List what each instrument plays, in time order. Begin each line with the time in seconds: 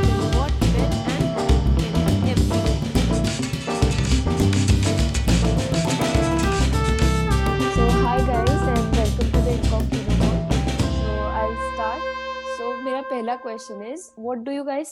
Already playing: clean electric guitar C3, trumpet G4, duduk G4
0.03 fingered electric bass G2, kick, open hi-hat, high conga, low conga, shekere
0.19 clean electric guitar D3, reed electric piano A#3 D4 E4, shekere
0.33 kick, ride bell, shekere
0.49 kick
0.61 fingered electric bass A#1, clean electric guitar E3, snare, ride bell, high conga, shekere
0.77 clean electric guitar D3, reed electric piano A#3 D4 E4, ride bell, shekere
0.91 reed electric piano G5, ride bell, high conga, shekere
1.07 clean electric guitar E3, snare
1.19 clean electric guitar C3, reed electric piano E5, ride bell, high conga, low conga, shekere
1.36 reed electric piano A#3 D4 G4, shekere
1.49 fingered electric bass C2, clean electric guitar D3, kick, ride bell, shekere
1.66 fingered electric bass C2, high conga
1.77 clean electric guitar E3, snare, ride bell, low conga, shekere
1.93 fingered electric bass E2, reed electric piano A#3 D4 E4, snare, ride bell, shekere
2.06 fingered electric bass G2, clean electric guitar G3, ride bell, high conga, shekere
2.23 clean electric guitar F3, snare, high conga
2.36 fingered electric bass G2, kick, open hi-hat, high conga, low conga, shekere
2.50 clean electric guitar E3, reed electric piano A#3 D4 E4, ride bell, shekere
2.65 clean electric guitar D3, kick, ride bell, shekere
2.82 snare, high conga
2.94 fingered electric bass A#1, snare, ride bell, high conga, low conga, shekere
3.10 clean electric guitar D3, reed electric piano A#3 D4 E4, shekere
3.24 ride bell, high conga, shekere
3.39 clean electric guitar C3
3.53 ride bell, low conga, shekere
3.67 reed electric piano A#3 D4 G4, shekere
3.82 fingered electric bass C2, clean electric guitar D3, kick, snare, ride bell, shekere
3.98 fingered electric bass C2, kick
4.11 clean electric guitar C3, kick, snare, ride bell, shekere
4.25 fingered electric bass E2, reed electric piano A#3 D4 G4, snare, shekere
4.40 fingered electric bass G2, snare, ride bell, high conga, shekere
4.56 clean electric guitar C3
4.69 fingered electric bass G2, kick, open hi-hat, high conga, low conga, shekere
4.85 clean electric guitar D3, reed electric piano A#3 D4 E4, snare, shekere
4.99 kick, ride bell, high conga, shekere
5.15 kick
5.27 fingered electric bass A#1, clean electric guitar E3, snare, ride bell, high conga, shekere
5.42 clean electric guitar D3, reed electric piano A#3 D4 E4, snare, ride bell, shekere
5.56 reed electric piano C5, snare, low conga, shekere
5.72 clean electric guitar E3, reed electric piano E5, low conga
5.85 clean electric guitar C3, reed electric piano A5, snare, low conga, shekere
5.99 reed electric piano A#3 D4 E4, snare, low conga
6.04 shekere
6.14 fingered electric bass C2, clean electric guitar D3, reed electric piano A#3 D4 E4, duduk E4, trumpet E4, kick, closed hi-hat, shekere
6.31 clean electric guitar E3, closed hi-hat
6.43 trumpet G4, duduk G4, kick, closed hi-hat, high conga, shekere
6.59 fingered electric bass C2, snare, closed hi-hat
6.73 clean electric guitar D3, trumpet A4, duduk A4, closed hi-hat, high conga, shekere
6.88 kick, closed hi-hat, high conga
7.00 fingered electric bass C2, clean electric guitar E3, reed electric piano A#3 D4 E4, kick, open hi-hat, low conga, shekere
7.18 closed hi-hat
7.30 fingered electric bass C2, duduk G4, trumpet G4, snare, closed hi-hat, high conga, shekere
7.46 clean electric guitar D3, kick, high conga
7.59 clean electric guitar C3, muted fingered electric bass stroke, snare, closed hi-hat, shekere
7.76 fingered electric bass A#1, snare, low conga
7.87 clean electric guitar E3, reed electric piano A#3 D4 E4, snare, closed hi-hat, high conga, shekere
8.05 high conga
8.17 fingered electric bass C2, closed hi-hat, low conga, shekere
8.33 clean electric guitar D3, reed electric piano D4 G4, duduk G4, trumpet G4, closed hi-hat
8.46 fingered electric bass C2, reed electric piano A#3 D4 G4, kick, closed hi-hat, high conga, shekere
8.62 clean electric guitar E3, closed hi-hat
8.76 kick, snare, closed hi-hat, high conga, shekere
8.91 fingered electric bass C2, snare
9.04 closed hi-hat, high conga, shekere
9.21 kick, snare, closed hi-hat, high conga
9.34 fingered electric bass C2, clean electric guitar D3, reed electric piano A#3 D4 E4, kick, open hi-hat, low conga, shekere
9.49 clean electric guitar C3, snare, closed hi-hat
9.63 fingered electric bass C2, snare, high conga, shekere
9.80 high conga
9.92 clean electric guitar C3, muted fingered electric bass stroke, snare, shekere
10.08 fingered electric bass A#1, snare
10.20 clean electric guitar E3, reed electric piano A#3 D4 G4 E5, snare, high conga, shekere
10.50 fingered electric bass C2, clean electric guitar D3, reed electric piano G5, snare, low conga, shekere
10.65 reed electric piano D4 E4, snare
10.78 fingered electric bass C2, clean electric guitar C3, reed electric piano A#3 D4, duduk C5, trumpet C5, kick, floor tom, crash, low conga, shekere
10.82 reed electric piano E4